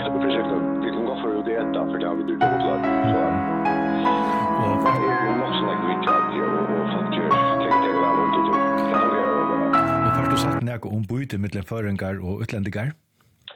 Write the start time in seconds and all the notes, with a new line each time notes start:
Already playing: C#2 C#4
0.29 E3 G#3 C#4
1.57 E3 G#3 C#4
2.41 C#2 F#4 F#5
2.63 G#3
2.83 C#4 E4 E5
3.05 E3
3.25 G#3
3.47 E3
3.65 C#4 G#4 G#5
3.86 G#3
4.05 A3 B4 B5
4.25 G#3
4.46 E3
4.65 C#4
4.86 C2 C5 C6
5.07 F#4
5.28 D#4
5.49 F#3
5.68 G#3
5.88 F#4
6.07 D#4 D#5 D#6
6.28 G#3
6.48 A3
6.68 G#3
6.89 F#3
7.11 D#4
7.31 C#2 C#5 C#6
7.51 E4
7.71 C#4 B4 B5
7.92 E3
8.14 G#3
8.33 E4
8.53 C#4 C#5 C#6
8.75 G#3
8.94 A3 D#5 D#6
9.14 G#3
9.34 E3
9.53 C#4
9.73 E1 E2 E5 E6
9.92 E4
10.14 C#4
10.33 E3
10.52 G#3